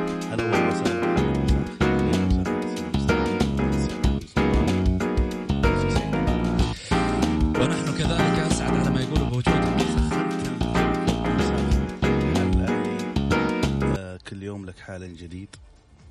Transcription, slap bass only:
0.38 0.51 A#2 medium
0.53 0.69 A#2 medium
0.85 1.14 A#2 medium
1.17 1.62 C#2 medium
1.66 muted slap bass stroke soft
1.80 2.13 C#2 medium
2.13 2.41 F#2 medium
2.94 3.07 C#2 medium
3.08 3.24 C#2 medium
3.40 3.85 C#2 medium
3.90 muted slap bass stroke soft
4.04 4.20 C#2 medium
4.22 muted slap bass stroke soft
4.36 4.67 C#2 medium
4.67 4.96 F#2 medium
5.49 5.62 C#2 medium
5.64 5.92 F#1 medium
5.95 6.24 G#1 medium
6.27 6.56 A#1 medium
6.59 6.75 A#1 medium
6.76 muted slap bass stroke soft
6.91 7.23 A#1 medium
7.23 7.52 D#2 medium
8.04 8.17 A#1 medium
8.19 8.35 A#1 medium
8.51 8.96 A#1 medium
9.16 9.31 A#1 medium
9.46 9.78 A#1 medium
9.78 10.07 D#2 medium
10.61 10.73 A#1 medium
10.75 10.91 A#1 medium
11.07 11.36 A#1 loud
11.38 11.84 C#2 loud
11.88 muted slap bass stroke soft
12.02 12.34 C#2 medium
12.34 12.63 F#2 medium
13.16 13.29 C#2 loud
13.30 13.46 C#2 medium
13.63 13.96 C#2 medium

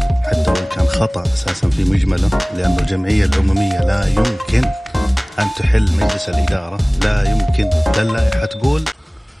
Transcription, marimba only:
0.01 0.07 F5 medium
0.24 0.30 D#5 medium
0.33 0.42 D#5 medium
0.47 0.58 C#5 medium
0.79 0.89 C#5 medium
0.94 0.99 C#5 medium
2.32 2.62 D#5 medium
2.64 2.79 F5 medium
3.56 3.65 F5 medium
3.71 3.76 F5 medium
3.79 3.95 C5 medium
4.17 4.27 C5 loud
4.63 4.73 F5 medium
5.41 5.70 A5 medium
6.01 6.31 D#5 loud
6.33 6.48 F5 medium
7.25 7.35 F5 medium
7.40 7.45 F5 medium
7.63 7.68 D#5 medium
7.71 7.81 D#5 medium
7.86 7.96 C#5 loud
8.18 8.27 C#5 medium

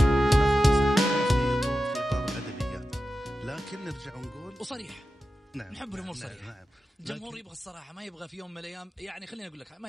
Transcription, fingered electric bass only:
0.00 0.24 C2 medium
0.32 0.57 C#2 loud
0.64 0.89 C#2 medium
1.30 1.79 B1 loud
2.12 2.36 B1 loud
2.60 2.85 B1 medium
2.93 3.18 G#1 loud
3.25 3.50 A#1 loud
3.91 4.15 A1 medium
4.23 4.48 G#1 loud
4.72 4.97 G#1 loud
5.21 5.46 G#1 medium
5.54 5.78 F1 loud
5.87 6.23 G#1 medium
6.36 6.48 G#1 medium
6.52 6.76 A1 medium

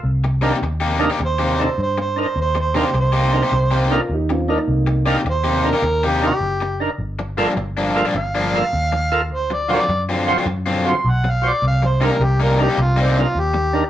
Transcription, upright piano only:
3.88 3.93 A4 medium
3.93 4.10 F4 medium
3.93 4.11 A#4 medium
4.13 4.30 D#4 medium
4.13 4.31 G4 medium
4.31 4.48 C4 medium
4.31 4.49 F4 medium
4.51 5.13 A#3 medium
4.51 5.16 D#4 medium

